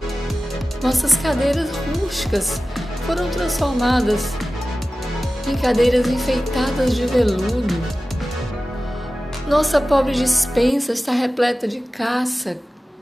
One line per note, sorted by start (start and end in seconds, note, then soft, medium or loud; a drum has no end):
0.00 0.29 E1 loud
0.00 0.25 G#4 loud
0.09 0.27 E3 medium
0.09 0.27 E4 medium
0.09 0.27 G#4 medium
0.09 0.27 B4 medium
0.09 0.27 F#5 medium
0.09 closed hi-hat medium
0.30 1.24 E1 loud
0.30 0.89 E3 loud
0.30 0.89 E4 medium
0.30 0.89 G#4 medium
0.30 0.48 G#4 medium
0.30 0.89 B4 medium
0.30 0.89 D#5 loud
0.30 kick loud
0.30 closed hi-hat medium
0.30 crash soft
0.50 0.69 C#5 medium
0.50 closed hi-hat medium
0.61 kick loud
0.71 0.98 D#5 medium
0.71 closed hi-hat medium
0.81 closed hi-hat medium
0.91 1.31 E3 medium
0.91 1.31 E4 medium
0.91 1.31 G#4 medium
0.91 1.31 B4 medium
0.91 1.31 E5 medium
0.91 kick medium
0.91 closed hi-hat medium
1.12 snare loud
1.12 closed hi-hat medium
1.23 1.72 B1 loud
1.33 1.71 E3 loud
1.33 1.71 E4 medium
1.33 1.71 G#4 medium
1.33 1.71 B4 medium
1.33 1.60 D#5 loud
1.33 1.71 F#5 loud
1.33 closed hi-hat medium
1.53 kick loud
1.53 closed hi-hat medium
1.64 1.91 C#5 medium
1.74 1.93 E1 medium
1.74 1.92 E3 medium
1.74 1.92 E4 medium
1.74 1.92 G#4 medium
1.74 1.92 B4 medium
1.74 1.92 C#5 medium
1.74 closed hi-hat medium
1.94 3.57 E1 loud
1.94 2.54 E3 medium
1.94 2.53 E4 medium
1.94 2.53 G#4 medium
1.94 2.53 A4 medium
1.94 2.53 C#5 loud
1.94 2.21 E5 loud
1.94 kick loud
1.94 closed hi-hat medium
1.94 crash soft
2.15 closed hi-hat medium
2.25 2.52 F#5 loud
2.25 kick loud
2.35 closed hi-hat medium
2.46 closed hi-hat medium
2.56 2.95 E3 medium
2.56 2.95 E4 medium
2.56 2.95 G#4 medium
2.56 2.95 A4 medium
2.56 2.95 D#5 medium
2.56 2.74 E5 loud
2.56 kick medium
2.56 closed hi-hat medium
2.76 3.13 E5 medium
2.76 snare loud
2.76 closed hi-hat medium
2.97 3.36 E3 medium
2.97 3.36 E4 medium
2.97 3.36 G#4 medium
2.97 3.36 A4 medium
2.97 3.36 B4 loud
2.97 closed hi-hat medium
3.17 3.54 C#5 loud
3.17 closed hi-hat medium
3.38 3.56 E3 medium
3.38 3.56 E4 medium
3.38 3.56 G#4 medium
3.38 3.56 A4 medium
3.38 3.56 E5 medium
3.38 closed hi-hat medium
3.59 4.53 E1 loud
3.59 4.18 E3 loud
3.59 4.18 E4 medium
3.59 4.18 G#4 medium
3.59 4.18 A4 medium
3.59 3.77 B4 medium
3.59 4.18 C#5 loud
3.59 kick loud
3.59 closed hi-hat medium
3.59 crash medium
3.79 3.97 E5 medium
3.79 closed hi-hat medium
3.90 kick loud
4.00 4.27 F#5 medium
4.00 closed hi-hat medium
4.10 closed hi-hat medium
4.20 4.59 E3 medium
4.20 4.59 E4 medium
4.20 4.59 G#4 medium
4.20 4.59 A4 medium
4.20 4.59 D#5 medium
4.20 closed hi-hat medium
4.41 snare loud
4.41 closed hi-hat medium
4.51 5.01 B1 loud
4.61 5.00 E3 medium
4.61 5.00 E4 medium
4.61 5.00 G#4 medium
4.61 5.00 A4 medium
4.61 5.00 B4 loud
4.61 4.88 A5 loud
4.61 closed hi-hat medium
4.82 kick loud
4.82 closed hi-hat medium
4.92 5.19 A5 loud
5.02 5.21 E1 medium
5.02 5.20 E3 medium
5.02 5.20 E4 medium
5.02 5.20 G#4 medium
5.02 5.20 A4 medium
5.02 5.20 B4 medium
5.02 5.20 F#5 medium
5.02 closed hi-hat medium
5.23 6.86 E1 loud
5.23 5.82 E3 loud
5.23 5.82 E4 medium
5.23 5.82 G#4 medium
5.23 5.82 A4 medium
5.23 5.82 B4 medium
5.23 5.50 C#5 loud
5.23 5.82 C#5 loud
5.23 kick loud
5.23 closed hi-hat medium
5.23 crash soft
5.44 closed hi-hat medium
5.54 5.81 E5 loud
5.54 kick loud
5.64 closed hi-hat medium
5.75 closed hi-hat medium
5.85 6.24 E3 medium
5.85 6.24 E4 medium
5.85 6.24 G#4 medium
5.85 6.24 A4 medium
5.85 6.24 B4 medium
5.85 6.03 C#5 medium
5.85 6.24 E5 medium
5.85 kick medium
5.85 closed hi-hat medium
6.05 6.41 C#5 loud
6.05 snare loud
6.05 closed hi-hat medium
6.26 6.64 E3 medium
6.26 6.64 E4 medium
6.26 6.64 G#4 medium
6.26 6.64 A4 medium
6.26 6.64 B4 medium
6.26 6.64 C#5 loud
6.26 closed hi-hat medium
6.46 6.82 A4 loud
6.46 closed hi-hat medium
6.67 6.84 E3 medium
6.67 6.84 E4 medium
6.67 6.84 G#4 medium
6.67 6.84 A4 medium
6.67 6.84 B4 medium
6.67 6.84 F#5 medium
6.67 closed hi-hat medium
6.87 7.82 B1 loud
6.87 7.47 B3 loud
6.87 7.47 F#4 medium
6.87 7.05 G#4 medium
6.87 7.47 A4 medium
6.87 7.47 C#5 medium
6.87 7.47 D#5 loud
6.87 kick loud
6.87 closed hi-hat medium
6.87 crash medium
7.08 7.26 C#5 medium
7.08 closed hi-hat medium
7.18 kick loud
7.28 7.56 D#5 loud
7.28 closed hi-hat medium
7.39 closed hi-hat medium
7.49 7.88 B3 medium
7.49 7.88 F#4 medium
7.49 7.88 A4 medium
7.49 7.88 C#5 medium
7.49 7.88 F#5 medium
7.49 kick medium
7.49 closed hi-hat medium
7.70 snare loud
7.70 closed hi-hat medium
7.80 8.30 F#1 loud
7.90 8.29 B3 loud
7.90 8.29 F#4 medium
7.90 8.29 A4 medium
7.90 8.29 C#5 medium
7.90 8.17 D#5 medium
7.90 8.29 G#5 loud
7.90 kick medium
7.90 closed hi-hat medium
8.11 kick loud
8.11 closed hi-hat medium
8.11 high tom medium
8.21 8.48 B4 medium
8.21 snare medium
8.31 8.41 D#2 loud
8.31 8.49 B3 medium
8.31 8.49 F#4 medium
8.31 8.49 A4 medium
8.31 8.49 C#5 medium
8.31 8.49 D#5 medium
8.31 closed hi-hat medium
8.42 8.51 F#1 medium
8.42 mid tom medium
8.50 10.70 E1 medium
8.50 9.11 E3 medium
8.50 10.70 E3 medium
8.50 10.70 G#3 medium
8.50 10.70 B3 medium
8.50 10.70 E4 medium
8.50 9.11 E4 medium
8.50 10.70 F#4 medium
8.50 9.11 G#4 medium
8.50 10.70 G#4 medium
8.50 9.11 D#5 medium
8.50 10.70 D#5 medium
8.50 9.11 F#5 loud
8.50 impact medium
9.14 9.53 E3 medium
9.14 9.53 E4 medium
9.14 9.53 G#4 medium
9.14 9.53 D#5 medium
9.14 9.53 G#5 medium
9.34 clap medium
9.55 9.93 E3 medium
9.55 9.93 E4 medium
9.55 9.93 G#4 medium
9.55 9.93 D#5 medium
9.55 9.93 F#5 medium
9.96 10.13 E3 medium
9.96 10.13 E4 medium
9.96 10.13 G#4 medium
9.96 10.13 D#5 medium
9.96 10.13 B5 medium
10.16 10.70 E3 medium
10.16 10.70 E4 medium
10.16 10.70 G#4 medium
10.16 10.70 D#5 medium
10.16 10.70 F#5 loud